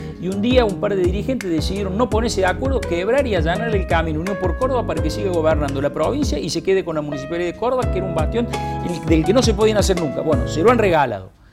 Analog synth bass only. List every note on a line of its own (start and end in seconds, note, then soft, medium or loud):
0.00 0.11 D#2 loud
0.33 0.48 G#2 medium
0.51 1.06 D#3 medium
1.04 1.34 D#2 loud
1.58 1.73 E2 medium
1.76 2.06 D#2 medium
2.12 2.97 E1 loud
3.19 3.34 E1 medium
3.37 3.81 E2 loud
3.91 4.20 E1 medium
4.62 4.91 G1 medium
4.98 5.83 G#1 loud
6.05 6.19 G#1 loud
6.22 6.37 G#2 loud
7.83 8.86 C#2 loud
8.90 8.97 D#2 soft
9.08 9.28 D#2 medium
9.26 9.56 C#2 loud
9.61 9.76 B1 medium
10.33 10.63 A1 loud
10.69 10.92 A1 loud